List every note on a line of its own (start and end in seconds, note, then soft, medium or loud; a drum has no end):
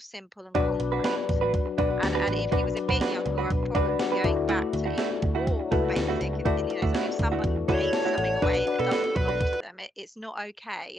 0.55 0.74 B1 loud
0.55 4.20 F#3 medium
0.55 0.68 D4 medium
0.55 1.35 D4 medium
0.55 4.20 D4 medium
0.55 1.35 F#4 medium
0.55 0.67 F#4 medium
0.55 4.20 B4 medium
0.55 1.35 B4 medium
0.55 0.66 B4 medium
0.55 1.35 D5 medium
0.55 kick loud
0.55 closed hi-hat medium
0.67 muted clean electric guitar stroke soft
0.80 0.98 B1 loud
0.80 muted clean electric guitar stroke soft
0.80 closed hi-hat medium
0.92 1.03 D4 soft
0.92 1.03 F#4 soft
0.92 1.02 B4 medium
1.04 1.17 D4 medium
1.04 1.16 F#4 medium
1.04 1.15 B4 medium
1.04 snare loud
1.04 closed hi-hat medium
1.17 muted clean electric guitar stroke soft
1.29 1.57 A1 medium
1.29 muted clean electric guitar stroke soft
1.29 kick medium
1.29 closed hi-hat medium
1.41 1.52 D4 soft
1.41 1.52 F#4 medium
1.41 1.51 B4 medium
1.54 muted clean electric guitar stroke soft
1.54 kick medium
1.54 closed hi-hat medium
1.66 muted clean electric guitar stroke soft
1.78 1.97 B1 medium
1.78 2.38 D4 medium
1.78 1.90 D4 medium
1.78 2.38 F#4 medium
1.78 1.90 F#4 medium
1.78 2.38 B4 medium
1.78 1.89 B4 medium
1.78 2.38 D5 medium
1.78 kick medium
1.78 closed hi-hat medium
1.90 2.01 D4 soft
1.90 2.01 F#4 soft
1.90 2.00 B4 medium
2.03 2.21 D2 medium
2.03 muted clean electric guitar stroke soft
2.03 snare loud
2.03 closed hi-hat medium
2.15 2.26 D4 medium
2.15 2.27 F#4 medium
2.15 2.27 B4 medium
2.27 2.46 A1 medium
2.27 2.37 D4 medium
2.27 2.38 F#4 medium
2.27 2.38 B4 medium
2.27 closed hi-hat medium
2.39 muted clean electric guitar stroke soft
2.52 2.71 B1 loud
2.52 3.31 D4 medium
2.52 2.65 D4 medium
2.52 3.31 F#4 medium
2.52 2.64 F#4 medium
2.52 3.32 B4 medium
2.52 2.63 B4 medium
2.52 3.32 D5 medium
2.52 kick loud
2.52 closed hi-hat medium
2.64 muted clean electric guitar stroke soft
2.77 muted clean electric guitar stroke soft
2.77 closed hi-hat medium
2.89 2.98 B1 medium
2.89 3.00 D4 soft
2.89 2.99 F#4 medium
2.89 2.99 B4 medium
2.89 kick medium
3.01 3.14 D4 medium
3.01 3.13 F#4 medium
3.01 3.12 B4 loud
3.01 snare loud
3.01 closed hi-hat medium
3.13 muted clean electric guitar stroke soft
3.26 3.44 C#2 medium
3.26 muted clean electric guitar stroke soft
3.26 closed hi-hat medium
3.38 3.49 D4 soft
3.38 3.49 F#4 medium
3.38 3.48 B4 medium
3.50 3.69 B1 medium
3.50 muted clean electric guitar stroke soft
3.50 kick medium
3.50 closed hi-hat medium
3.63 muted clean electric guitar stroke soft
3.75 3.94 C#2 medium
3.75 4.24 D4 medium
3.75 3.87 D4 medium
3.75 4.23 F#4 medium
3.75 3.87 F#4 medium
3.75 4.24 B4 medium
3.75 3.86 B4 medium
3.75 4.24 D5 medium
3.75 3.98 B5 medium
3.75 kick medium
3.75 closed hi-hat medium
3.87 3.98 D4 soft
3.87 3.98 F#4 soft
3.87 3.97 B4 medium
3.99 4.23 F#5 medium
3.99 snare loud
3.99 closed hi-hat medium
4.12 4.24 D4 medium
4.12 4.24 F#4 medium
4.12 4.25 B4 medium
4.24 4.61 D2 medium
4.24 8.14 A3 medium
4.24 8.14 D4 medium
4.24 5.03 E4 medium
4.24 5.04 F#4 medium
4.24 8.14 F#4 medium
4.24 5.04 A4 medium
4.24 5.04 D5 medium
4.24 4.47 E5 medium
4.24 muted clean electric guitar stroke soft
4.24 kick loud
4.24 closed hi-hat medium
4.37 muted clean electric guitar stroke medium
4.49 4.62 A3 medium
4.49 4.61 E4 medium
4.49 4.60 F#4 medium
4.49 closed hi-hat medium
4.61 muted clean electric guitar stroke soft
4.73 4.92 D2 loud
4.73 muted clean electric guitar stroke soft
4.73 closed hi-hat medium
4.86 4.96 A3 soft
4.86 4.96 E4 medium
4.86 4.96 F#4 medium
4.98 5.11 A3 medium
4.98 5.10 E4 medium
4.98 5.09 F#4 medium
4.98 snare loud
4.98 closed hi-hat medium
5.10 muted clean electric guitar stroke soft
5.22 5.50 D2 medium
5.22 muted clean electric guitar stroke soft
5.22 kick medium
5.22 closed hi-hat medium
5.35 5.46 A3 medium
5.35 5.45 E4 medium
5.35 5.45 F#4 medium
5.47 muted clean electric guitar stroke soft
5.47 kick medium
5.47 closed hi-hat medium
5.60 muted clean electric guitar stroke soft
5.71 5.90 C#2 medium
5.71 5.84 A3 medium
5.71 6.31 E4 medium
5.71 5.84 E4 medium
5.71 6.31 F#4 medium
5.71 5.83 F#4 medium
5.71 6.31 A4 medium
5.71 6.32 B4 medium
5.71 kick medium
5.71 closed hi-hat medium
5.84 5.95 A3 soft
5.84 5.95 E4 medium
5.84 5.94 F#4 medium
5.96 6.15 D2 medium
5.96 muted clean electric guitar stroke soft
5.96 snare loud
5.96 closed hi-hat medium
6.08 6.20 A3 medium
6.08 6.20 E4 medium
6.08 6.21 F#4 medium
6.21 6.39 C#2 medium
6.21 muted clean electric guitar stroke soft
6.21 closed hi-hat medium
6.33 muted clean electric guitar stroke medium
6.45 6.64 D2 medium
6.45 6.58 A3 medium
6.45 7.25 E4 medium
6.45 6.58 E4 medium
6.45 7.25 F#4 medium
6.45 6.57 F#4 medium
6.45 7.25 A4 medium
6.45 7.25 D5 medium
6.45 kick loud
6.45 closed hi-hat medium
6.59 muted clean electric guitar stroke soft
6.70 muted clean electric guitar stroke soft
6.70 closed hi-hat medium
6.82 6.92 D2 medium
6.82 6.93 A3 soft
6.82 6.93 E4 medium
6.82 6.92 F#4 medium
6.82 kick medium
6.94 7.08 A3 medium
6.94 7.07 E4 medium
6.94 7.06 F#4 medium
6.94 snare loud
6.94 closed hi-hat medium
7.07 muted clean electric guitar stroke soft
7.19 7.38 D2 medium
7.19 muted clean electric guitar stroke soft
7.19 kick medium
7.19 closed hi-hat medium
7.32 7.43 A3 medium
7.32 7.42 E4 medium
7.32 7.42 F#4 medium
7.44 7.62 E2 medium
7.44 muted clean electric guitar stroke soft
7.44 kick medium
7.44 closed hi-hat medium
7.56 muted clean electric guitar stroke soft
7.68 7.87 D2 medium
7.68 7.81 A3 medium
7.68 8.28 E4 medium
7.68 7.80 E4 medium
7.68 8.28 F#4 medium
7.68 7.79 F#4 medium
7.68 7.93 A4 medium
7.68 8.45 C#5 medium
7.68 7.94 D5 medium
7.68 kick medium
7.68 closed hi-hat medium
7.81 7.92 A3 soft
7.81 7.91 E4 soft
7.81 7.91 F#4 medium
7.93 8.17 C#5 medium
7.93 8.17 A5 medium
7.93 muted clean electric guitar stroke soft
7.93 snare medium
7.93 closed hi-hat medium
8.05 8.17 A3 medium
8.05 8.17 E4 medium
8.05 8.18 F#4 medium
8.18 8.36 A1 medium
8.18 8.65 A4 medium
8.18 8.65 F#5 medium
8.18 muted clean electric guitar stroke soft
8.18 closed hi-hat medium
8.30 muted clean electric guitar stroke soft
8.42 8.61 B1 medium
8.42 8.62 D4 medium
8.42 8.55 D4 medium
8.42 8.62 F#4 medium
8.42 8.54 F#4 medium
8.42 8.62 B4 medium
8.42 8.79 B4 medium
8.42 8.53 B4 medium
8.42 8.62 D5 medium
8.42 kick loud
8.42 closed hi-hat medium
8.54 muted clean electric guitar stroke soft
8.54 closed hi-hat soft
8.66 9.46 D4 medium
8.66 9.46 F#4 medium
8.66 9.46 B4 medium
8.66 9.47 D5 medium
8.66 muted clean electric guitar stroke soft
8.66 closed hi-hat medium
8.79 8.88 B2 medium
8.79 8.90 D4 soft
8.79 8.90 F#4 soft
8.79 9.16 A4 medium
8.79 8.89 B4 medium
8.79 closed hi-hat soft
8.91 9.04 D4 medium
8.91 9.04 F#4 medium
8.91 9.03 B4 medium
8.91 snare loud
8.91 closed hi-hat medium
9.04 muted clean electric guitar stroke soft
9.04 closed hi-hat soft
9.16 9.44 B1 medium
9.16 9.61 B4 medium
9.16 muted clean electric guitar stroke soft
9.16 kick medium
9.16 closed hi-hat medium
9.28 9.39 D4 soft
9.28 9.39 F#4 medium
9.28 9.38 B4 medium
9.28 closed hi-hat soft
9.40 muted clean electric guitar stroke soft
9.40 kick medium
9.40 closed hi-hat medium
9.53 muted clean electric guitar stroke soft
9.53 closed hi-hat soft